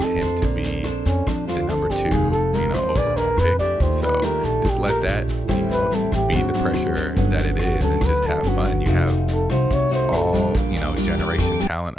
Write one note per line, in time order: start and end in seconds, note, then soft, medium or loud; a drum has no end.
0.00 0.39 F2 medium
0.00 0.40 F3 medium
0.00 0.18 C4 medium
0.00 0.38 C4 soft
0.00 0.18 D#4 medium
0.00 0.41 F4 soft
0.00 0.19 A4 medium
0.00 0.40 A4 soft
0.00 0.44 A4 medium
0.00 0.43 D#5 medium
0.00 cross-stick medium
0.00 snare soft
0.20 0.81 D4 medium
0.20 0.81 A4 medium
0.20 0.81 C5 medium
0.20 kick soft
0.20 snare soft
0.40 1.02 A#1 loud
0.40 1.24 A#3 medium
0.40 1.86 C4 soft
0.40 1.86 A4 soft
0.40 kick medium
0.40 snare soft
0.44 1.88 D5 medium
0.63 snare soft
0.84 1.27 D4 soft
0.84 1.27 A4 medium
0.84 1.27 C5 medium
0.84 cross-stick medium
0.84 snare soft
1.05 1.25 F2 medium
1.05 1.30 C#4 medium
1.05 kick soft
1.05 snare soft
1.26 1.66 F2 medium
1.26 2.09 F3 medium
1.26 1.48 D4 medium
1.26 kick medium
1.26 cross-stick medium
1.26 snare soft
1.47 2.07 D4 medium
1.47 1.71 F4 medium
1.47 2.08 A4 medium
1.47 2.08 C5 medium
1.47 snare soft
1.69 2.08 G1 medium
1.69 1.92 A4 medium
1.69 snare soft
1.89 2.11 C4 soft
1.89 2.14 G4 medium
1.89 2.12 A4 soft
1.89 2.12 A#4 soft
1.89 2.12 D5 soft
1.89 kick soft
1.89 snare soft
2.09 2.70 F1 medium
2.09 2.93 F3 medium
2.09 2.50 G#3 medium
2.09 2.92 D#4 medium
2.09 2.50 D#4 soft
2.09 2.94 G4 soft
2.09 2.50 G4 soft
2.09 kick medium
2.09 cross-stick medium
2.09 snare soft
2.13 2.30 G#4 medium
2.13 2.96 F5 medium
2.31 2.57 A4 medium
2.31 snare soft
2.53 2.94 G#3 medium
2.53 2.94 D#4 medium
2.53 2.94 G4 medium
2.53 2.75 A#4 medium
2.53 snare soft
2.74 2.94 F2 medium
2.74 2.99 C5 medium
2.74 kick soft
2.74 cross-stick medium
2.74 snare soft
2.94 3.35 A#1 medium
2.94 3.59 A#3 medium
2.94 3.77 D4 soft
2.94 3.14 D4 medium
2.94 3.14 G#4 medium
2.94 3.14 B4 medium
2.94 3.79 B4 soft
2.94 3.18 D5 medium
2.94 kick medium
2.94 snare soft
2.99 3.80 G#5 medium
3.16 3.55 D4 medium
3.16 3.56 G#4 medium
3.16 3.41 A#4 medium
3.16 3.56 B4 medium
3.16 snare soft
3.37 3.76 F2 medium
3.37 3.59 B4 medium
3.37 cross-stick medium
3.37 snare soft
3.59 4.19 A3 medium
3.59 4.19 D4 soft
3.59 4.19 G4 medium
3.59 3.83 D5 medium
3.59 kick soft
3.59 snare soft
3.78 4.39 D#2 medium
3.78 4.63 D#3 soft
3.78 5.44 F4 soft
3.78 5.45 A4 soft
3.78 5.46 D5 soft
3.78 kick medium
3.78 snare soft
3.82 4.02 C5 medium
3.82 5.47 G5 medium
4.02 4.26 B4 medium
4.02 snare soft
4.22 4.64 A3 medium
4.22 4.65 D4 medium
4.22 4.65 G4 medium
4.22 4.47 A#4 medium
4.22 cross-stick medium
4.22 snare soft
4.43 4.63 A#1 medium
4.43 4.71 A4 medium
4.43 kick soft
4.43 snare soft
4.65 5.04 A#1 medium
4.65 5.47 A#2 medium
4.65 kick medium
4.65 cross-stick medium
4.65 snare soft
4.69 4.88 G4 medium
4.85 5.45 A3 soft
4.85 5.45 D4 medium
4.85 5.45 G4 medium
4.85 5.00 A#4 medium
4.85 snare soft
5.06 5.45 A#1 medium
5.06 snare soft
5.28 kick soft
5.28 snare soft
5.45 6.08 A1 loud
5.45 6.30 A2 medium
5.45 5.87 G3 medium
5.45 5.87 C4 soft
5.45 6.29 E4 medium
5.45 5.87 E4 medium
5.45 6.30 A4 medium
5.45 6.31 C5 medium
5.45 kick soft
5.45 cross-stick medium
5.45 snare soft
5.50 6.32 G5 medium
5.71 5.96 B4 medium
5.71 snare soft
5.90 6.19 G3 medium
5.90 6.19 C4 medium
5.90 6.19 E4 medium
5.90 snare soft
5.95 6.12 A4 medium
6.12 6.31 A1 medium
6.12 6.37 G4 medium
6.12 kick soft
6.12 cross-stick medium
6.12 snare soft
6.29 6.72 G#1 medium
6.29 7.13 D4 soft
6.29 7.14 G#4 soft
6.29 7.15 C5 soft
6.29 kick medium
6.29 snare soft
6.33 7.15 G#2 medium
6.33 6.51 F#3 medium
6.33 6.51 C4 medium
6.33 6.51 D4 medium
6.33 6.97 F#4 medium
6.33 7.16 F#5 medium
6.54 7.14 F#3 medium
6.54 7.14 C4 medium
6.54 7.14 D4 medium
6.54 snare soft
6.74 7.13 D#2 medium
6.74 cross-stick medium
6.74 snare soft
6.96 kick soft
6.96 snare soft
7.12 8.80 C#4 medium
7.12 8.81 A4 medium
7.12 8.82 B4 medium
7.12 snare soft
7.17 7.76 G1 loud
7.17 7.99 G2 soft
7.17 7.77 F#3 medium
7.17 7.77 B3 medium
7.17 7.77 C#4 medium
7.17 8.83 F#5 medium
7.17 kick medium
7.38 snare soft
7.59 7.81 F#4 medium
7.59 cross-stick medium
7.59 snare soft
7.80 8.00 D2 medium
7.80 8.40 F#3 medium
7.80 8.40 B3 medium
7.80 8.41 C#4 medium
7.80 8.07 A4 medium
7.80 kick soft
7.80 snare soft
8.01 8.40 D2 medium
8.01 8.83 D3 medium
8.01 kick medium
8.01 cross-stick medium
8.01 snare soft
8.06 8.28 B4 medium
8.22 snare soft
8.26 8.50 A4 medium
8.43 8.82 G1 medium
8.43 8.82 F#3 medium
8.43 8.83 B3 medium
8.43 8.83 C#4 medium
8.43 snare soft
8.48 8.88 F#4 medium
8.64 kick soft
8.64 snare soft
8.82 9.45 F1 medium
8.82 10.49 D#4 soft
8.82 10.50 F#4 soft
8.82 10.51 A4 soft
8.82 kick medium
8.82 cross-stick medium
8.82 snare soft
8.87 9.68 F3 soft
8.87 9.46 A3 medium
8.87 9.46 D#4 medium
8.87 9.46 F#4 medium
8.87 10.52 F5 medium
9.08 snare soft
9.28 snare soft
9.34 9.50 A4 medium
9.49 9.68 C2 medium
9.49 9.88 A3 medium
9.49 9.88 D#4 medium
9.49 9.88 F#4 medium
9.49 9.75 C5 medium
9.49 kick soft
9.49 cross-stick medium
9.49 snare soft
9.70 10.09 C2 medium
9.70 10.52 C3 medium
9.70 9.93 C#5 medium
9.70 kick medium
9.70 snare soft
9.90 10.29 A3 medium
9.90 10.29 D#4 medium
9.90 10.29 F#4 medium
9.90 10.18 C5 medium
9.90 snare soft
10.11 10.50 A1 medium
10.11 cross-stick medium
10.11 snare soft
10.16 10.56 A4 medium
10.32 10.95 G3 medium
10.32 10.96 D4 medium
10.32 10.96 F4 medium
10.32 kick soft
10.32 snare soft
10.52 11.13 A#1 medium
10.52 11.36 A#2 medium
10.52 11.68 D4 soft
10.52 11.68 G4 soft
10.52 11.68 A#4 medium
10.52 11.68 A#4 soft
10.52 11.68 G5 medium
10.52 11.68 D6 medium
10.52 kick medium
10.52 snare soft
10.58 11.68 F5 soft
10.76 snare soft
10.97 11.56 G3 medium
10.97 11.56 D4 medium
10.97 11.56 F4 medium
10.97 cross-stick medium
10.97 snare soft
11.18 11.37 F2 medium
11.18 kick soft
11.18 snare soft
11.38 11.68 F2 medium
11.38 11.68 F3 medium
11.38 11.62 A4 medium
11.38 kick medium
11.38 cross-stick medium
11.38 snare soft
11.60 11.68 G3 medium
11.60 11.68 D4 medium
11.60 11.68 F4 medium
11.60 11.68 G4 medium
11.60 snare soft